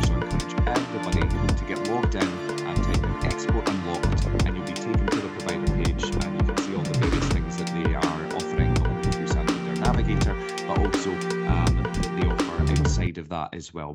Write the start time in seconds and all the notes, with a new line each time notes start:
Already playing: A#1 F3 A#3 D4 F4 D5
0.03 kick, closed hi-hat
0.22 cross-stick
0.30 D1, closed hi-hat
0.40 closed hi-hat
0.58 kick
0.67 cross-stick
0.76 snare, closed hi-hat
1.03 closed hi-hat
1.12 F1, closed hi-hat
1.21 kick, cross-stick
1.30 closed hi-hat
1.49 G1 D3 A3, kick, cross-stick, closed hi-hat
1.76 closed hi-hat
1.85 closed hi-hat
2.03 kick, cross-stick
2.22 snare, closed hi-hat
2.49 cross-stick, closed hi-hat
2.58 closed hi-hat
2.76 G1, closed hi-hat
2.94 kick, closed hi-hat
3.04 cross-stick
3.21 D1, closed hi-hat
3.31 closed hi-hat
3.49 kick, cross-stick
3.67 snare, closed hi-hat
3.94 closed hi-hat
4.03 G1, cross-stick, closed hi-hat
4.12 kick
4.22 closed hi-hat
4.39 G1 G3, kick, closed hi-hat
4.49 cross-stick
4.67 closed hi-hat
4.76 closed hi-hat
4.94 kick
5.08 cross-stick
5.12 snare, closed hi-hat
5.40 closed hi-hat
5.49 cross-stick, closed hi-hat
5.67 G1, closed hi-hat
5.85 kick, closed hi-hat
6.03 cross-stick
6.12 D1, closed hi-hat
6.21 closed hi-hat
6.40 kick
6.49 cross-stick
6.58 snare, closed hi-hat
6.76 high tom
6.85 closed hi-hat, high tom
6.94 closed hi-hat, mid tom
7.03 kick, cross-stick, snare
7.12 F1, snare, closed hi-hat
7.22 snare
7.30 G1 F3 A#3 G4, kick, cross-stick, closed hi-hat
7.58 closed hi-hat
7.67 closed hi-hat
7.85 kick, cross-stick
8.03 snare, closed hi-hat
8.31 cross-stick, closed hi-hat
8.40 closed hi-hat
8.58 A#1
8.76 kick, closed hi-hat
8.85 cross-stick
9.03 D1, closed hi-hat
9.12 closed hi-hat
9.30 kick, cross-stick
9.49 snare, closed hi-hat
9.76 closed hi-hat
9.85 F1, cross-stick, closed hi-hat
9.94 kick
10.21 G1, kick, closed hi-hat
10.30 cross-stick
10.49 closed hi-hat
10.58 closed hi-hat
10.76 kick
10.85 cross-stick
10.94 snare, closed hi-hat
11.21 closed hi-hat
11.30 cross-stick, closed hi-hat
11.49 A#1
11.67 kick, closed hi-hat
11.85 cross-stick
11.94 D1, closed hi-hat
12.03 closed hi-hat
12.21 kick
12.30 cross-stick
12.40 snare, closed hi-hat
12.58 D2
12.67 closed hi-hat
12.76 closed hi-hat
12.85 kick, cross-stick
12.94 A1